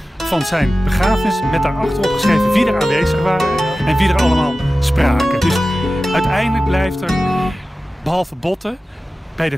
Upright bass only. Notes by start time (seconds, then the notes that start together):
0.61 F#1
1.45 F#1
2.25 G#1
3.03 D#2
3.80 C#2
4.60 C#2
5.42 F#2
6.25 C#2
7.10 F#1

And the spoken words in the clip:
van zijn begrafenis met daarachterop geschreven wie er aanwezig waren ja. en wie er allemaal spraken. Dus ja. uiteindelijk blijft er, behalve botten, bij de